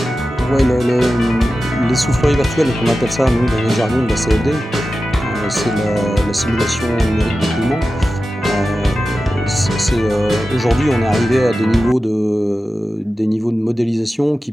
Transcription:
Already playing: B2 A3 B3
0.00 D3
0.06 F#5
0.17 D2 B3, closed hi-hat
0.27 E5
0.38 B1 B2 B4, kick, closed hi-hat
0.47 B4
0.57 D2 B2 B4, kick, closed hi-hat
0.78 A3 G4, closed hi-hat
0.89 A4
0.99 B1 B3 B4, snare, closed hi-hat
1.20 D3 D5, snare, closed hi-hat
1.30 B4
1.39 B1 G3 D5, kick, snare, closed hi-hat
1.51 A3 B4
1.61 B3, snare, closed hi-hat
1.72 E5
1.81 B1 D3 D5, high tom
1.93 F#5, high tom
2.01 B3, mid tom
2.13 E5, kick
2.20 B2 B4, kick
2.34 B4, kick
2.42 A1 A2 B4, kick, closed hi-hat, crash
2.61 G3 G4, closed hi-hat
2.66 A1, snare
2.75 B4
2.83 B3 C5, snare, closed hi-hat
3.05 E3 D5, closed hi-hat
3.16 B4
3.24 A1 G3 D5, kick, closed hi-hat
3.28 snare
3.36 C5
3.47 A2 B3, kick, snare, closed hi-hat
3.58 E5
3.67 E3 D5, snare, closed hi-hat
3.79 F#5
3.89 E2 B3, closed hi-hat
3.99 E5
4.09 A1 A2 B4, kick, snare, closed hi-hat
4.20 B4
4.29 E2 A2 B4, kick, closed hi-hat
4.51 G3 G4, snare, closed hi-hat
4.61 B4
4.72 A1 B3 C5, snare, closed hi-hat
4.92 E3 D5, closed hi-hat
5.02 B4
5.13 C2 G3 D5, kick, closed hi-hat
5.22 C5
5.34 B3, closed hi-hat
5.44 E5
5.54 A1 A2 D5, snare, closed hi-hat
5.65 F#5
5.76 G2, snare, closed hi-hat
5.86 E5
5.96 F#2 B4, closed hi-hat
6.06 B4
6.16 E1 E2 B4, kick, closed hi-hat
6.38 E1 G3 G4, closed hi-hat
6.48 B4
6.57 B3 C5, snare, closed hi-hat
6.71 D4
6.79 E3 D5, closed hi-hat
6.89 B4
6.98 E1 G3 D5, kick, closed hi-hat
7.09 C5
7.21 E2 D4, kick, closed hi-hat
7.30 E5
7.39 E3 D5, snare, closed hi-hat
7.51 F#5
7.61 B1 D4, closed hi-hat
7.71 E5
7.81 E1 E2 B4, kick, snare, closed hi-hat
7.90 B4
8.00 G1 G2 B4, kick, closed hi-hat
8.21 B3 G4, closed hi-hat
8.32 B4
8.42 G1 B3 C5, snare, closed hi-hat
8.54 D4
8.63 D3 D5, closed hi-hat
8.74 B4
8.83 B1 B3 D5, kick, closed hi-hat
8.96 C5
9.05 D4, snare, closed hi-hat
9.17 E5
9.26 G1 D3 D5, kick
9.37 F#5
9.46 D4, mid tom
9.57 E5, mid tom
9.66 G2 B4, snare
9.76 B4
9.87 G1 G2 B4, kick, closed hi-hat
9.98 D5
10.10 D4, closed hi-hat
10.18 B4
10.29 E4, snare, closed hi-hat
10.38 A4
10.49 D3 D4 G4, closed hi-hat
10.60 A4
10.70 G1 B3, kick, snare, closed hi-hat
10.80 B4
10.90 E4 A4, closed hi-hat
11.01 G4
11.11 G2 D4 B4, snare, closed hi-hat
11.21 G5
11.31 E4 D5, closed hi-hat
11.52 G2 E5, closed hi-hat
11.64 B4
11.74 C2 C3 A4, kick, closed hi-hat
11.84 C5

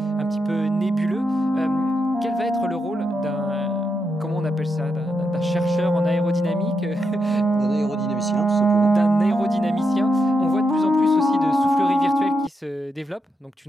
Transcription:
Already playing: G#3
1.14 C4
2.15 A#3
2.89 G#3
3.12 G3
4.07 D#3
5.05 F3
6.47 G3
6.94 G#3
7.89 G#3
9.31 A#3
9.78 C4
10.71 D#4
11.20 C#4

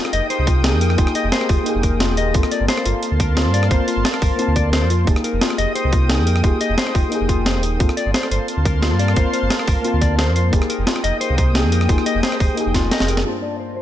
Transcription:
Already playing: A#3 D#4 F4 G4 G#4 G5 D#6
0.05 cross-stick
0.13 F1 D#5, closed hi-hat
0.30 C5, closed hi-hat
0.39 C2
0.47 F4, kick, closed hi-hat
0.63 A#3 D#4 G4 G#4, snare, closed hi-hat
0.73 F2
0.81 A#4, closed hi-hat
0.90 cross-stick
0.95 F1 A#3 D#4 F4 G4, kick, closed hi-hat
1.01 G#4
1.07 cross-stick
1.15 D#5, closed hi-hat
1.24 F1
1.32 C5, snare, closed hi-hat
1.41 cross-stick
1.49 F1 F4, kick, open hi-hat
1.63 A#3 D#4 G4, closed hi-hat
1.69 G#4
1.75 F1
1.83 A#4, kick, closed hi-hat
2.00 F4, snare, closed hi-hat
2.10 D#1
2.17 D#5, closed hi-hat
2.32 G1 A#3 C4 F4 F5 A5 C6, kick, closed hi-hat
2.38 A4
2.43 cross-stick
2.51 D5, closed hi-hat
2.60 G1
2.68 C5, snare, closed hi-hat
2.78 cross-stick
2.85 G1 F4, closed hi-hat
3.03 closed hi-hat
3.12 D2
3.20 A#4, kick, closed hi-hat
3.35 A#3 C4 F4 C5, snare, closed hi-hat
3.46 G2
3.54 D5, closed hi-hat
3.63 cross-stick
3.68 G1 A#3 C4 F4 C5, kick, closed hi-hat
3.74 A#4
3.88 F4, closed hi-hat
3.97 G1
4.05 snare, closed hi-hat
4.14 cross-stick
4.22 G1 A#4, kick, open hi-hat
4.36 A#3 C4 F4, closed hi-hat
4.42 A5
4.48 D2
4.56 D5, kick, closed hi-hat
4.73 C5, snare, closed hi-hat
4.82 F2
4.90 F4 G5 D#6, closed hi-hat
5.05 F1 A#3 D#4 G4, kick, closed hi-hat
5.10 G#4
5.16 cross-stick
5.24 A#4, closed hi-hat
5.33 F1
5.41 F4, snare, closed hi-hat
5.50 cross-stick
5.58 F1 D#5, closed hi-hat
5.75 C5, closed hi-hat
5.85 C2
5.92 F4, kick, closed hi-hat
6.08 A#3 D#4 G4 G#4, snare, closed hi-hat
6.19 F2
6.27 A#4, closed hi-hat
6.36 cross-stick
6.41 F1 A#3 D#4 F4 G4, kick, closed hi-hat
6.47 G#4
6.61 D#5, closed hi-hat
6.70 F1
6.78 C5, snare, closed hi-hat
6.87 cross-stick
6.95 F1 F4, kick, open hi-hat
7.09 A#3 D#4 G4, closed hi-hat
7.15 G#4
7.21 F1
7.29 F4, kick, closed hi-hat
7.46 C5, snare, closed hi-hat
7.55 D#1
7.63 closed hi-hat
7.77 G1 A#3 C4 F4 F5 A5 C6, kick, closed hi-hat
7.81 F4 A4
7.89 cross-stick
7.97 D5, closed hi-hat
8.06 G1
8.14 C5, snare, closed hi-hat
8.23 cross-stick
8.31 G1 C5, closed hi-hat
8.48 closed hi-hat
8.57 D2
8.65 A#4, kick, closed hi-hat
8.81 A#3 C4 F4 C5, snare, closed hi-hat
8.91 G2
8.99 D5, closed hi-hat
9.08 cross-stick
9.14 G1 A#3 C4 F4 C5, kick, closed hi-hat
9.19 A#4
9.33 C5, closed hi-hat
9.43 G1
9.50 snare, closed hi-hat
9.59 cross-stick
9.67 G1 A#4, kick, open hi-hat
9.82 A#3 C4 F4, closed hi-hat
9.88 A5
9.94 D2
10.01 D5, kick, closed hi-hat
10.18 C5, snare, closed hi-hat
10.28 F2
10.36 C5 G5 D#6, closed hi-hat
10.50 F1 A#3 D#4 G4, kick, closed hi-hat
10.56 G#4
10.62 cross-stick
10.70 A#4, closed hi-hat
10.79 F1
10.87 F4, snare, closed hi-hat
10.96 cross-stick
11.04 F1 D#5, closed hi-hat
11.21 C5, closed hi-hat
11.30 C2
11.38 C5, kick, closed hi-hat
11.54 A#3 D#4 G4 G#4, snare, closed hi-hat
11.64 F2
11.72 A#4, closed hi-hat
11.81 cross-stick
11.86 F1 A#3 D#4 F4 G4, kick, closed hi-hat
11.92 G#4
11.98 cross-stick
12.06 D#5, closed hi-hat
12.15 F1
12.23 C5, snare, closed hi-hat
12.32 cross-stick
12.40 F1 C5, kick, open hi-hat
12.55 A#3 D#4 G4, closed hi-hat
12.60 G#4
12.66 F1
12.74 F4, kick, snare, closed hi-hat
12.91 D#5, snare, closed hi-hat
13.00 F1, snare
13.08 A#4, closed hi-hat
13.17 snare
13.23 G2 A#3 D4 F4 C5 G5 A5
13.28 C5 A5
13.42 D5
13.60 C5
13.77 C5

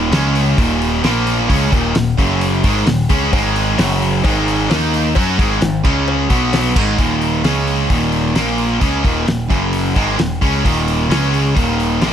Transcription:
Already playing: D#2 A#2 D#3
0.11 C#2 C#3 G#3 C#4, snare, open hi-hat
0.35 open hi-hat
0.58 D#1 D#2 A#2 D#3, kick, open hi-hat
0.82 open hi-hat
1.03 A#1 A#2 F3 A#3, snare, open hi-hat
1.27 open hi-hat
1.49 C#2 C#3 G#3 C#4, kick, open hi-hat
1.72 D#1 D#2 A#2 D#3, kick, open hi-hat
1.95 D#1 D#2 A#2, snare, open hi-hat
2.18 F#1 F#2 C#3 F#3, kick, open hi-hat
2.41 open hi-hat
2.63 G#1 G#2 D#3 G#3, kick, open hi-hat
2.87 D#1 D#2 A#2, snare, open hi-hat
3.09 C#2 C#3 G#3 C#4, kick, open hi-hat
3.33 G#1 G#2 D#3 G#3, kick, open hi-hat, cowbell
3.56 open hi-hat
3.79 F#1 F#2 C#3 F#3, snare, open hi-hat, cowbell
4.02 open hi-hat
4.24 G#2 D#3 G#3, kick, open hi-hat, cowbell
4.48 open hi-hat
4.70 D#2 D#3 A#3 D#4, snare, open hi-hat, cowbell
4.94 open hi-hat
5.15 F#2 F#3 C#4 F#4, kick, open hi-hat, cowbell
5.38 G#1 G#2 D#3 G#3, kick, open hi-hat
5.62 G#1 G#2 D#3, snare, open hi-hat, cowbell
5.85 C#2 C#3 G#3 C#4, kick, crash
6.08 cowbell
6.29 B1 B2 F#3 B3, kick, open hi-hat
6.53 snare, open hi-hat, cowbell
6.76 G#1 G#2 D#3 G#3, kick, crash
6.98 D#2 A#2 D#3, kick, open hi-hat
7.22 open hi-hat
7.44 C#2 C#3 G#3 C#4, snare, open hi-hat
7.68 open hi-hat
7.90 D#1 D#2 A#2 D#3, kick, open hi-hat
8.12 open hi-hat
8.35 A#1 A#2 F3 A#3, snare, open hi-hat
8.58 open hi-hat
8.81 C#2 C#3 G#3 C#4, kick, open hi-hat
9.03 D#1 D#2 A#2 D#3, kick, open hi-hat
9.27 D#1 D#2 A#2, snare, open hi-hat
9.50 F#1 F#2 C#3 F#3, kick, open hi-hat
9.73 open hi-hat
9.95 G#1 G#2 D#3 G#3, kick, open hi-hat
10.18 D#1 D#2 A#2, snare, open hi-hat
10.41 C#2 C#3 G#3 C#4, kick, open hi-hat
10.64 D#1 D#2 A#2 D#3, kick, open hi-hat
10.88 open hi-hat
11.09 C#2 C#3 G#3 C#4, snare, open hi-hat
11.34 open hi-hat
11.55 D#1 D#2 A#2 D#3, kick, open hi-hat
11.80 open hi-hat
12.01 A#1 A#2 F3 A#3, snare, open hi-hat

